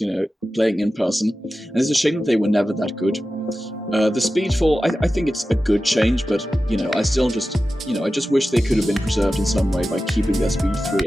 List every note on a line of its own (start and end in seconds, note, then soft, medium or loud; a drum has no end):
0.42 0.58 A3 medium
0.42 4.45 A3 medium
0.42 0.58 C4 medium
0.42 4.45 C4 medium
0.42 0.58 E4 medium
0.42 2.44 E4 medium
0.42 0.58 A4 medium
0.42 0.58 C5 loud
0.42 4.45 C5 medium
0.42 2.44 E5 medium
0.42 shaker soft
0.68 shaker medium
0.82 0.90 A3 medium
0.82 0.90 C4 medium
0.82 0.90 E4 medium
0.82 0.90 A4 medium
0.82 0.90 C5 medium
0.82 finger snap medium
1.08 1.42 A3 medium
1.08 1.42 C4 medium
1.08 1.42 E4 medium
1.08 1.42 A4 medium
1.08 1.42 C5 medium
1.19 shaker medium
1.34 shaker soft
1.44 1.54 A3 medium
1.44 1.54 C4 medium
1.44 1.54 E4 medium
1.44 1.54 A4 medium
1.44 1.54 C5 medium
1.44 shaker soft
1.59 shaker soft
1.70 shaker medium
1.84 1.91 A3 medium
1.84 1.91 C4 medium
1.84 1.92 E4 medium
1.84 1.92 A4 medium
1.84 1.91 C5 medium
1.84 shaker soft
1.95 finger snap medium
2.10 shaker soft
2.21 2.30 A3 medium
2.21 2.30 C4 medium
2.21 2.30 E4 medium
2.21 2.30 A4 medium
2.21 2.30 C5 loud
2.21 shaker medium
2.36 shaker soft
2.46 2.61 A3 medium
2.46 2.61 C4 medium
2.46 2.61 F4 medium
2.46 4.47 F4 medium
2.46 2.61 A4 medium
2.46 2.61 C5 loud
2.46 4.47 F5 medium
2.46 shaker soft
2.61 shaker soft
2.72 shaker medium
2.86 2.93 A3 medium
2.86 2.93 C4 medium
2.86 2.93 F4 medium
2.86 2.93 A4 medium
2.86 2.93 C5 medium
2.86 finger snap medium
2.97 shaker soft
3.12 3.45 A3 medium
3.12 3.45 C4 medium
3.12 3.45 F4 medium
3.12 3.45 A4 medium
3.12 3.45 C5 medium
3.12 shaker soft
3.23 shaker medium
3.37 shaker soft
3.48 3.57 A3 medium
3.48 3.58 C4 medium
3.48 3.57 F4 medium
3.48 3.57 A4 medium
3.48 3.57 C5 medium
3.48 shaker soft
3.63 shaker soft
3.74 shaker medium
3.88 3.95 A3 medium
3.88 3.95 C4 medium
3.88 3.95 F4 medium
3.88 3.95 A4 medium
3.88 3.95 C5 medium
3.88 shaker soft
3.99 finger snap medium
3.99 shaker medium
4.13 shaker soft
4.24 4.34 A3 medium
4.24 4.34 C4 medium
4.24 4.34 F4 medium
4.24 4.34 A4 medium
4.24 4.34 C5 loud
4.24 shaker medium
4.39 shaker soft
4.49 6.51 A#3 medium
4.49 4.65 A#3 medium
4.49 6.51 D4 medium
4.49 4.65 D4 medium
4.49 6.51 G4 medium
4.49 4.65 G4 medium
4.49 4.65 A4 medium
4.49 6.51 A4 medium
4.49 8.02 D5 medium
4.49 4.65 D5 loud
4.49 kick loud
4.49 shaker medium
4.64 shaker soft
4.75 shaker medium
4.89 4.96 A#3 medium
4.89 4.97 D4 medium
4.89 4.97 G4 medium
4.89 4.96 A4 medium
4.89 4.96 D5 medium
4.89 finger snap medium
4.89 shaker soft
5.00 kick loud
5.00 shaker medium
5.14 5.48 A#3 medium
5.14 5.48 D4 medium
5.14 5.48 G4 medium
5.14 5.48 A4 medium
5.14 5.48 D5 medium
5.14 shaker soft
5.26 shaker medium
5.40 shaker soft
5.51 5.61 A#3 medium
5.51 5.61 D4 medium
5.51 5.61 G4 medium
5.51 5.61 A4 medium
5.51 5.61 D5 medium
5.51 kick loud
5.51 shaker medium
5.66 shaker soft
5.76 shaker medium
5.91 5.98 A#3 medium
5.91 5.98 D4 medium
5.91 5.98 G4 medium
5.91 5.98 A4 medium
5.91 5.98 D5 medium
5.91 shaker soft
6.02 finger snap medium
6.02 kick loud
6.02 shaker medium
6.17 shaker soft
6.27 6.37 A#3 medium
6.27 6.37 D4 medium
6.27 6.37 G4 medium
6.27 6.37 A4 medium
6.27 6.37 D5 loud
6.27 shaker medium
6.42 shaker soft
6.53 8.04 F3 medium
6.53 8.04 C4 medium
6.53 6.68 C4 medium
6.53 8.04 D4 medium
6.53 6.68 E4 medium
6.53 6.68 F4 medium
6.53 8.04 A4 medium
6.53 6.68 A4 medium
6.53 6.68 D5 loud
6.53 kick loud
6.53 shaker medium
6.68 shaker soft
6.78 shaker medium
6.93 7.00 C4 medium
6.93 7.00 E4 medium
6.93 7.00 F4 medium
6.93 7.00 A4 medium
6.93 7.00 D5 medium
6.93 finger snap medium
6.93 shaker soft
7.04 kick loud
7.04 shaker medium
7.18 7.52 C4 medium
7.18 7.52 E4 medium
7.18 7.52 F4 medium
7.18 7.52 A4 medium
7.18 7.52 D5 medium
7.18 shaker soft
7.29 shaker medium
7.44 shaker soft
7.54 7.64 C4 medium
7.54 7.64 E4 medium
7.54 7.64 F4 medium
7.54 7.64 A4 medium
7.54 7.64 D5 medium
7.54 kick loud
7.54 shaker medium
7.70 shaker soft
7.80 shaker medium
7.94 8.02 C4 medium
7.94 8.02 E4 medium
7.94 8.02 F4 medium
7.94 8.02 A4 medium
7.94 8.02 D5 medium
7.94 shaker soft
8.56 8.67 A1 medium
8.56 10.58 A3 medium
8.56 8.70 A3 medium
8.56 11.05 C4 medium
8.56 10.58 E4 medium
8.56 10.58 C5 medium
8.56 10.58 E5 medium
8.56 kick loud
8.56 closed hi-hat medium
8.56 crash medium
8.56 shaker soft
8.71 8.81 G3 medium
8.71 closed hi-hat soft
8.71 low conga loud
8.71 shaker soft
8.81 8.90 E4 medium
8.81 open hi-hat medium
8.81 muted conga medium
8.81 high conga medium
8.81 shaker medium
8.96 9.28 A1 medium
8.96 finger snap medium
8.96 high conga medium
8.96 shaker soft
9.07 9.20 A4 medium
9.07 kick loud
9.07 closed hi-hat medium
9.07 shaker soft
9.22 9.32 A3 medium
9.22 closed hi-hat soft
9.22 shaker soft
9.33 9.67 A1 medium
9.33 open hi-hat medium
9.33 muted conga soft
9.33 low conga loud
9.33 shaker medium
9.47 9.57 A3 medium
9.47 closed hi-hat soft
9.47 high conga medium
9.47 shaker soft
9.58 9.71 G4 medium
9.58 kick loud
9.58 closed hi-hat medium
9.58 shaker soft
9.72 9.81 A1 loud
9.72 closed hi-hat soft
9.72 muted conga medium
9.72 low conga loud
9.72 shaker soft
9.83 9.91 E4 medium
9.83 open hi-hat medium
9.83 shaker medium
9.98 10.04 A3 medium
9.98 shaker soft
10.09 finger snap medium
10.09 kick loud
10.09 closed hi-hat medium
10.09 shaker medium
10.23 10.55 E1 medium
10.23 10.33 A3 medium
10.23 closed hi-hat soft
10.23 shaker soft
10.34 10.48 A3 medium
10.34 open hi-hat medium
10.34 shaker medium
10.49 closed hi-hat soft
10.49 muted conga medium
10.49 low conga medium
10.49 shaker soft
10.59 10.71 F1 medium
10.59 11.05 F3 medium
10.59 11.05 A3 medium
10.59 11.05 C5 medium
10.59 10.73 E5 medium
10.59 kick loud
10.59 closed hi-hat medium
10.59 high conga medium
10.59 shaker medium
10.74 closed hi-hat soft
10.74 low conga loud
10.74 shaker soft
10.85 10.98 F5 medium
10.85 open hi-hat medium
10.85 muted conga soft
10.85 high conga medium
10.85 shaker medium
10.99 11.05 F1 medium
10.99 11.05 F4 medium
10.99 finger snap medium
10.99 high conga medium
10.99 shaker soft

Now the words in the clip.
you know, playing in person. And it's a shame that they were never that good. Uh, the speed fall, I, I think it's a good change, but, you know, I still just, you know, I just wish they could have been preserved in some way by keeping their speed three